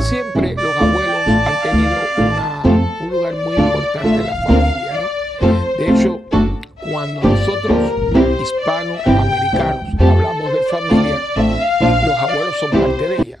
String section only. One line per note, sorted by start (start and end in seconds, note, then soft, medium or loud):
2.65 2.85 C4 medium
2.65 2.85 F4 medium
2.65 2.85 A4 medium
3.57 3.76 D4 medium
3.57 3.76 F4 medium
3.57 3.76 A4 medium
4.02 4.22 D4 soft
4.02 4.22 F4 soft
4.02 4.22 A4 medium
4.49 4.68 C4 medium
4.49 4.68 D4 medium
4.49 4.68 A#4 medium
5.41 5.59 C4 medium
5.41 5.60 F4 medium
5.41 5.60 A4 medium
5.86 6.05 C4 soft
5.86 6.05 F4 soft
5.86 6.05 A4 medium
6.32 6.50 D4 medium
6.32 6.51 F#4 medium
6.32 6.51 A4 medium
7.23 7.41 A#3 medium
7.23 7.42 F4 medium
7.23 7.41 G4 medium
7.68 7.87 A#3 medium
7.68 7.87 F4 soft
7.68 7.87 G4 medium
8.14 8.33 C4 medium
8.14 8.33 E4 medium
8.14 8.33 G4 medium
9.06 9.25 C4 medium
9.06 9.25 E4 medium
9.06 9.25 G4 medium
9.52 9.72 C4 soft
9.52 9.72 E4 soft
9.52 9.72 G4 soft
9.99 10.18 A3 medium
9.99 10.18 F4 medium
9.99 10.18 G4 medium
10.90 11.09 C4 medium
10.90 11.09 D4 medium
10.90 11.09 F4 medium
11.35 11.55 C4 soft
11.35 11.55 D4 soft
11.35 11.55 F4 medium
11.81 12.01 A#3 medium
11.81 12.01 D4 medium
11.81 12.01 F4 medium
12.72 12.92 C4 medium
12.72 12.92 E4 medium
12.72 12.92 G4 medium
13.17 13.23 C4 medium
13.17 13.23 E4 soft
13.17 13.23 G4 medium